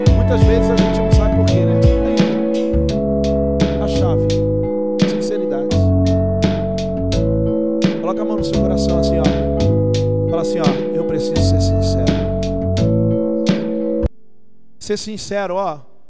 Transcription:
0.05 F#1 F#3 C#4 E4 A4 E5, kick, closed hi-hat, sleigh bells
0.40 F#3 C#4 A4 E5, kick, shaker, sleigh bells
0.77 snare, closed hi-hat, sleigh bells
1.12 kick, closed hi-hat, shaker, sleigh bells
1.32 F#1
1.47 A1 A3 B3 C#4 E4 B4 C#5, closed hi-hat, sleigh bells
1.81 A3 E4 B4 C#5, kick, shaker, sleigh bells
2.17 A3 E4 B4 C#5, snare, closed hi-hat, sleigh bells
2.51 A3 E4 B4 C#5, shaker, sleigh bells
2.73 D2
2.88 C#2 C#4 G#4 B4 E5, closed hi-hat
3.24 C#4 G#4 B4 E5, closed hi-hat
3.60 snare, closed hi-hat
3.92 G#1 G#3 D#4 F#4 B4, closed hi-hat
4.30 closed hi-hat
4.63 G#3 D#4 F#4 B4
4.99 G#3 D#4 F#4 B4, snare, closed hi-hat
5.35 G#3 D#4 F#4 B4
5.69 F#1 F#3 C#4 A4 E5, closed hi-hat
6.05 F#3 C#4 A4 E5, closed hi-hat
6.42 snare, closed hi-hat
6.78 closed hi-hat
6.97 F#1
7.12 A1 A3 E4 B4 C#5, closed hi-hat
7.46 A3 E4 B4 C#5
7.82 A3 E4 B4 C#5, snare, closed hi-hat
8.15 A3 E4 B4 C#5
8.38 D2
8.53 C#2 C#4 G#4 B4 E5, closed hi-hat
8.88 C#4 G#4 B4 E5, closed hi-hat
9.25 snare, closed hi-hat
9.57 G#1 G#3 D#4 F#4 B4, closed hi-hat
9.95 closed hi-hat
10.28 G#3 D#4 F#4 B4
10.63 G#3 D#4 F#4 B4, snare, closed hi-hat
10.99 G#3 D#4 F#4 B4
11.34 F#1 F#3 C#4 A4 E5, closed hi-hat
11.70 F#3 C#4 A4 E5
12.07 snare, closed hi-hat
12.43 closed hi-hat
12.61 F#1
12.77 A1 A3 E4 B4 C#5, closed hi-hat
13.11 A3 E4 B4 C#5
13.47 A3 E4 B4 C#5, snare, closed hi-hat
13.80 A3 E4 B4 C#5
14.03 D2

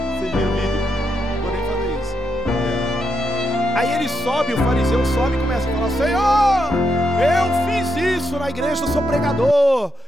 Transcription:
Already playing: C2 C3 D3 G3 C4 D4 E4 E5
0.32 G1 G2 D3 G3 A#3 D4 G4 D5
1.42 A#4
1.96 C5
2.45 A#1 A#2 C3 F3 A#3 C4 F4 D5
3.01 E5
3.53 F5
4.07 D5
4.56 C2 C3 D3 G3 C4 D4 E4 C5
5.67 A4
5.93 A#4
6.23 C5
6.49 F5
6.70 F2 C3 F3 A3 C4 F4
8.60 E4
8.85 D2 C3 D3 F3 A3 D4 E5
9.10 A1 A2 C3 F3 A3
9.14 D4
9.41 D4

